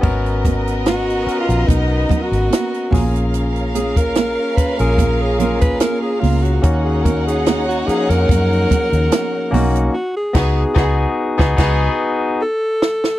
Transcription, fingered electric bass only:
X:1
M:4/4
L:1/16
Q:"Swing 16ths" 1/4=73
K:G#dor
V:1 name="Fingered electric bass" clef=bass
G,,,6 z A,,, B,,,2 z G,,, z2 A,,,2- | A,,,6 z A,,,4- A,,, z2 C,,2 | D,,6 z E,, F,,2 z D,, z2 B,,,2 | z2 C,,2 C,,2 z C,, C,,2 z6 |]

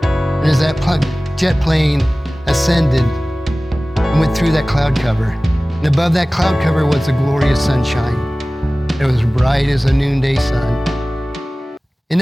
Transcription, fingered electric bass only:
X:1
M:4/4
L:1/16
Q:1/4=61
K:D
V:1 name="Fingered electric bass" clef=bass
F,,,3 F,,,3 C,,4 C,,4 z2 | A,,,3 A,,,3 E,,4 E,,4 D,,2- | D,,3 D,,3 A,,,4 A,,,4 z2 |]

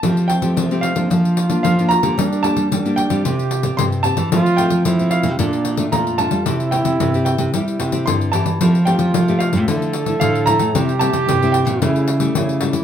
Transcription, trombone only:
X:1
M:4/4
L:1/8
Q:1/4=112
K:F
V:1 name="Trombone"
C4 F4 | D2 D2 G3 z | F2 E2 D2 F2 | E4 E3 z |
F4 A4 | G4 E2 E2 |]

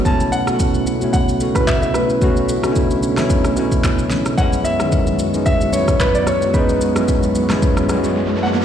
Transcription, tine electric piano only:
X:1
M:4/4
L:1/16
Q:"Swing 16ths" 1/4=111
K:F#phr
V:1 name="Tine electric piano"
[B,,F,A,CE]2 z [B,,F,A,CF]3 z [B,,F,A,CE]2 z [B,,F,A,CF]4- [B,,F,A,CF] z | [B,,F,A,CF]2 z [B,,F,A,CDE]3 z [B,,F,A,CE]2 z [B,,F,A,CE]4- [B,,F,A,CE] z | [F,,^G,B,CE]2 z [F,,^D,G,B,C]3 z [F,,G,B,C^D]2 z [F,,G,B,CE]4- [F,,G,B,CE] z | [F,,^G,B,C^D]2 z [F,,G,B,CE]3 z [F,,G,B,CE]2 z [F,,G,B,CEF]4- [F,,G,B,CEF] z |]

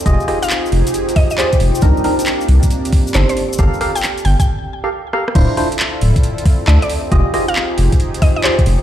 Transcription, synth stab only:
X:1
M:4/4
L:1/16
Q:"Swing 16ths" 1/4=136
K:Fmix
V:1 name="Synth stab"
[FG_Ae]2 [FGAe] z8 z [FGAd] z3 | [CDEB]2 [CDEB] z8 z [CDEA] z3 | [GABf]2 [GABf] z8 [GABf] z2 [GABf] z | [D=EFc]2 [DEFc] z8 z [DEFA] z3 |
[FG_Ae]2 [FGAe] z8 z [FGAd] z3 |]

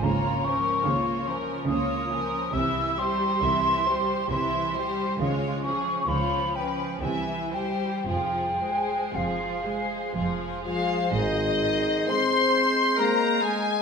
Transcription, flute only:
X:1
M:3/4
L:1/8
Q:1/4=67
K:Fm
V:1 name="Flute"
b d'2 z e'2 | =e' c'3 c'2 | z d' _c' g a g | g2 f3 f |
[K:Ab] e2 c'2 b a |]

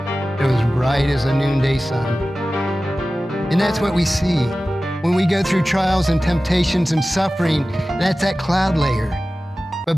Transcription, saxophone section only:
X:1
M:4/4
L:1/8
Q:1/4=195
K:Cdor
V:1 name="Saxophone section" clef=bass
B,2 F, G,4 F,- | F, E,4 G,3 | B,2 F, G,4 F,- | F, E,4 G,3 |
z8 | z8 | z8 | z8 |]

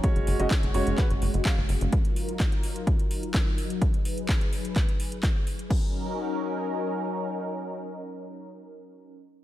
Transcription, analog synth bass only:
X:1
M:4/4
L:1/16
Q:1/4=127
K:F#
V:1 name="Analog synth bass" clef=bass
z F,,, F,,, F,,, z F,,, F,,, F,,, z F,,, F,,, F,,, z F,,, F,,, F,,, | z16 | z16 | z16 |
z16 |]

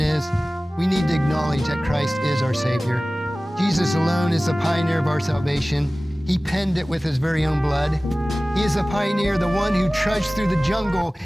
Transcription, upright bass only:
X:1
M:4/4
L:1/8
Q:"Swing" 1/4=65
K:Fdor
V:1 name="Upright bass" clef=bass
F,,2 E,,2 A,,4 | G,,4 D,,4 | C,,3 z G,,,4 |]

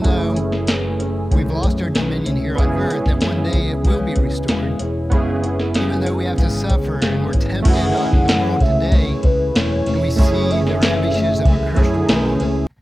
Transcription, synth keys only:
X:1
M:4/4
L:1/8
Q:1/4=95
K:F#m
V:1 name="Synth keys"
[A,CEG]8 | [B,CEG]8 | [B,CEG]8 | [A,CEFG]8 |
[A,CEG]4- [A,CEG] [A,CEG]3 |]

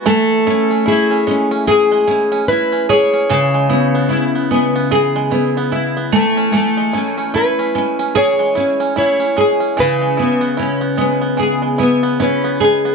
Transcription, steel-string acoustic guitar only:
X:1
M:4/4
L:1/8
Q:"Swing 16ths" 1/4=74
K:C#m
V:1 name="Steel-string acoustic guitar"
A2 G2 G2 B c- | c2 z6 | z2 B2 c2 c2 | B2 z4 B2 |]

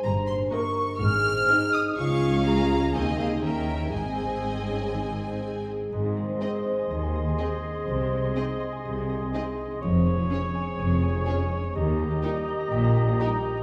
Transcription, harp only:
X:1
M:4/4
L:1/16
Q:1/4=124
K:Ab
V:1 name="Harp"
[G,,E]2 B,2 B2 E2 A,,2 C2 A2 E2 | D,2 D2 A2 F2 E,2 [EA]2 E,2 [_FB]2 | A,,2 C2 A2 E2 E,2 C2 A2 E2 | A,, E, C E A c e a e a e a e A E C |
C, C A, E A E e a e a e a e A E A, | F, A, D A D d a d a d a d a A D A, | E, B, E G B e g b g b g b g B G E |]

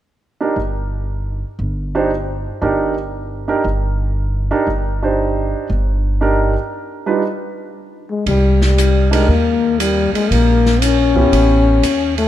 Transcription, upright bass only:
X:1
M:4/4
L:1/8
Q:"Swing" 1/4=117
K:Cm
V:1 name="Upright bass" clef=bass
z2 G,,,3 z G,,,2- | G,,, z G,,,3 z G,,,2- | G,,, z G,,,3 z G,,,2- | G,,, z6 z |
C,,4 E,,3 z | B,,,4 =A,,,2 E,,2 |]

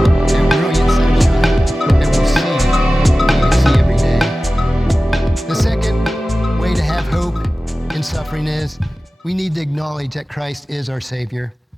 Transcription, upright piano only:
X:1
M:4/4
L:1/8
Q:"Swing 16ths" 1/4=130
K:Em
V:1 name="Upright piano"
[E,DGe]4- [E,DGe] [E,DGe]3 | [D,CFe]4- [D,CFe] [D,CFe]3 | [E,EGd]4- [E,EGd] [E,EGd]3 | [A,EGc]4- [A,EGc] z3 |
z8 | z8 |]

